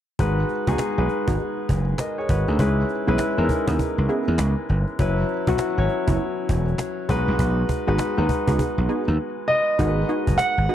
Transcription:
0.19 slap bass G#1, grand piano G#3 D#4 F#4 B4, cajon bass
0.49 cajon slap
0.67 slap bass C#2, grand piano G#3 D#4 F#4 G#4, analog polysynth B3 D#4 F#4 G#4, cajon bass
0.78 cajon slap
0.98 slap bass B1, grand piano G#3 D#4 F#4 B4
1.09 cajon slap
1.27 slap bass G#1, analog polysynth B3 D#4 F#4 G#4, cajon bass
1.39 cajon slap
1.69 slap bass F#1, cajon bass
1.88 cajon slap
1.98 grand piano A#4 D#5, cajon slap
2.18 grand piano G#4 C#5
2.29 slap bass G#1, grand piano F#4 B4, cajon bass
2.48 slap bass D2, grand piano D#4 G#4, cajon slap
2.59 slap bass C#2, grand piano G#3 C#4 E4 B4, cajon bass
2.89 cajon slap
3.07 slap bass B1, grand piano G#3 C#4 E4 B4, analog polysynth B3 C#4 E4 G#4, cajon slap
3.18 cajon slap
3.37 slap bass E2, grand piano G#3 C#4 D#4 A#4
3.45 grand piano E4
3.49 cajon bass
3.67 slap bass D#2, analog polysynth B3 C#4 E4 G#4, cajon bass
3.79 cajon bass
3.98 slap bass C#2
4.09 analog polysynth B3 C#4 E4 G#4, cajon slap
4.28 slap bass E2, cajon slap
4.38 slap bass C#2, cajon slap
4.69 slap bass G1, cajon slap
4.88 cajon slap
4.99 slap bass F#1, grand piano F#3 C#4 E4 B4, cajon bass
5.29 cajon slap
5.47 slap bass B1, grand piano F#3 C#4 E4 F#4, analog polysynth B3 C#4 E4 F#4, cajon bass
5.58 muted slap bass stroke, cajon slap
5.77 slap bass G#1, grand piano F#3 C#4 E4 C#5
5.89 cajon slap
6.07 slap bass F#1, analog polysynth B3 C#4 E4 F#4, cajon bass
6.49 slap bass E1, cajon bass
6.68 cajon slap
6.78 cajon slap
7.09 slap bass B1, grand piano G#3 D#4 F#4 B4, cajon bass
7.28 slap bass C2, cajon slap
7.39 slap bass B1, cajon bass
7.69 cajon bass, cajon slap
7.87 slap bass G#1, grand piano G#3 D#4 F#4 B4, analog polysynth B3 D#4 F#4 G#4, cajon slap
7.98 muted slap bass stroke, cajon slap
8.17 slap bass D#2, grand piano G#3 D#4 F#4 B4
8.29 cajon bass
8.47 slap bass C#2, analog polysynth B3 D#4 F#4 G#4, cajon bass
8.59 cajon bass
8.78 slap bass B1
8.89 analog polysynth B3 D#4 F#4 G#4, cajon slap
9.08 slap bass D#2, cajon slap
9.48 grand piano D#5
9.79 slap bass G#1, grand piano G#3 D#4 F#4 A#4, analog polysynth B3 D#4 F#4 G#4, cajon bass
9.87 grand piano B4
10.09 analog polysynth B3 D#4 F#4 G#4, cajon slap
10.27 slap bass F#1, cajon bass
10.38 grand piano F#5, cajon slap
10.58 slap bass G#1
10.69 analog polysynth B3 D#4 F#4 G#4, cajon slap

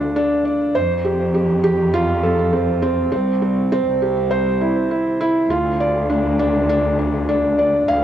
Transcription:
Already playing: cello section D2, felt piano D4 F4 A4 D5
0.16 felt piano D4
0.45 felt piano D5
0.74 cello section F2, felt piano C5
1.04 felt piano G4
1.34 felt piano G4
1.64 felt piano G4
1.94 felt piano F4
2.23 felt piano A4
2.53 felt piano C4
2.82 felt piano C4
3.12 cello section C2, felt piano C4
3.42 felt piano C4
3.72 felt piano C4
3.86 cello section C2
4.02 felt piano G4
4.31 felt piano C5
4.61 felt piano E4
4.91 felt piano E4
5.21 felt piano E4
5.50 cello section D2, felt piano F4
5.80 felt piano D5
6.10 felt piano D4
6.39 felt piano D4
6.69 felt piano D4
6.99 felt piano D4
7.29 felt piano D4
7.58 felt piano D5
7.88 cello section D2, felt piano F5

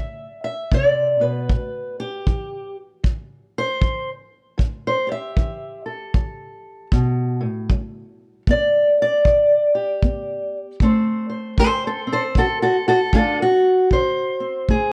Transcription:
Already playing: steel-string acoustic guitar D3 E5
0.44 steel-string acoustic guitar E5
0.72 steel-string acoustic guitar C3 D5, kick
1.20 steel-string acoustic guitar B2 B4
1.49 steel-string acoustic guitar A2, kick
2.00 steel-string acoustic guitar G4
2.27 steel-string acoustic guitar E3, kick
3.04 steel-string acoustic guitar E3, kick
3.58 steel-string acoustic guitar C5
3.81 steel-string acoustic guitar E3, kick
4.58 steel-string acoustic guitar A2, kick
4.87 steel-string acoustic guitar C5
5.07 steel-string acoustic guitar G4
5.12 steel-string acoustic guitar E5
5.36 steel-string acoustic guitar E3, kick
5.86 steel-string acoustic guitar A4
6.14 steel-string acoustic guitar E3, kick
6.92 steel-string acoustic guitar B2, kick
7.41 steel-string acoustic guitar A2
7.70 steel-string acoustic guitar G3, kick
8.47 steel-string acoustic guitar B3 D5, kick
9.02 steel-string acoustic guitar D5
9.25 steel-string acoustic guitar D3, kick
9.75 steel-string acoustic guitar G4
10.03 steel-string acoustic guitar B3, kick
10.80 steel-string acoustic guitar D3 A3 C4 C5, kick
11.30 steel-string acoustic guitar C5
11.58 steel-string acoustic guitar A3 A4 C5, kick
11.87 steel-string acoustic guitar A4 C5
12.07 steel-string acoustic guitar C4
12.12 steel-string acoustic guitar A4 C5
12.35 steel-string acoustic guitar A2 F#4 A4, kick
12.62 steel-string acoustic guitar F#4 A4
12.88 steel-string acoustic guitar F#4 A4
13.13 steel-string acoustic guitar A3 D4 F4 A4, kick
13.42 steel-string acoustic guitar F#4
13.91 steel-string acoustic guitar D3 C5, kick
14.40 steel-string acoustic guitar C4
14.69 steel-string acoustic guitar A3 G#4, kick

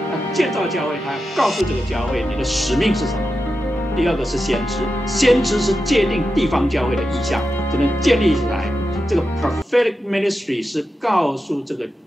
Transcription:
Already playing: string quartet D#3 G3 A#3 G4, felt piano A#3 D#4 G4 A#4, riser
0.24 felt piano G4
0.38 reverse cymbal
1.61 sub bass G#1, string quartet C3 A#3 D#4, felt piano G#3, sub drop
1.92 felt piano A#3
2.08 felt piano C4
2.23 felt piano D#4
2.38 felt piano C4
2.69 felt piano A#3
2.84 felt piano G#3
3.01 felt piano A#3
3.16 felt piano C4
3.46 felt piano D#4
3.61 felt piano C4
3.76 felt piano A#3
3.92 felt piano G#3
4.05 sub bass F1, string quartet C3 F4 G4, felt piano F3
4.38 felt piano G3
4.53 felt piano G#3
4.69 felt piano C4
4.84 felt piano G#3
5.14 felt piano G3
5.29 felt piano F3
5.46 felt piano G3
5.61 felt piano G#3
5.91 felt piano C4
6.06 felt piano G#3
6.21 felt piano G3
6.36 felt piano F3
6.50 sub bass C#2, string quartet C#3 F3 F4, felt piano F3
6.82 felt piano G#3
6.97 felt piano C#4
7.13 felt piano F4
7.28 felt piano C#4
7.58 felt piano G#3
7.74 felt piano F3
7.89 felt piano G#3
8.04 felt piano C#4
8.35 felt piano F4
8.50 felt piano C#4
8.64 felt piano G#3
8.80 felt piano F3
8.95 sub bass D#2, string quartet D#3 G3 A#3 G4, felt piano G3
9.27 felt piano A#3
9.42 felt piano D#4
9.58 felt piano G4

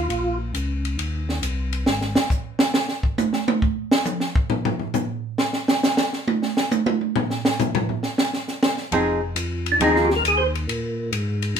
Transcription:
Already playing: tonewheel organ F4
0.09 tonewheel organ A#1, ride
0.54 tonewheel organ C#2, hi-hat pedal, ride
0.85 ride
0.98 tonewheel organ D#2, ride
1.29 snare
1.42 tonewheel organ C2, hi-hat pedal, ride
1.73 ride
1.86 tonewheel organ G#1, snare
2.01 snare
2.15 snare
2.30 kick, hi-hat pedal
2.59 snare
2.74 snare
2.88 snare
3.03 kick
3.18 hi-hat pedal, high tom
3.33 snare
3.48 high tom
3.62 kick
3.91 snare
4.06 hi-hat pedal, mid tom
4.20 snare
4.35 kick
4.50 floor tom
4.65 floor tom
4.79 floor tom
4.94 floor tom, hi-hat pedal
5.38 snare
5.53 snare
5.68 snare
5.83 snare, hi-hat pedal
5.97 snare
6.13 snare
6.28 high tom
6.42 snare
6.57 snare
6.71 hi-hat pedal, high tom
6.86 high tom
7.01 high tom
7.16 floor tom
7.30 snare
7.45 snare
7.60 floor tom, hi-hat pedal
7.75 floor tom
7.89 floor tom
8.03 snare
8.18 snare
8.33 snare
8.48 snare, hi-hat pedal
8.63 snare
8.77 snare
8.91 tonewheel organ F1, hollow-body jazz guitar F3 C4 D#4 G#4, ride
9.35 tonewheel organ F2, hi-hat pedal, ride
9.66 ride
9.72 tonewheel organ D4
9.80 tonewheel organ D#2, hollow-body jazz guitar F3 C4 D#4 G#4, ride
9.84 tonewheel organ D#4
9.96 tonewheel organ F4, snare
10.05 tonewheel organ G4
10.10 snare
10.16 tonewheel organ A#4
10.23 tonewheel organ D#2, hi-hat pedal, ride
10.28 tonewheel organ G#4
10.37 tonewheel organ C5
10.55 ride
10.67 tonewheel organ A#2, ride
11.11 tonewheel organ G#2, hi-hat pedal, ride
11.42 ride
11.55 tonewheel organ G2

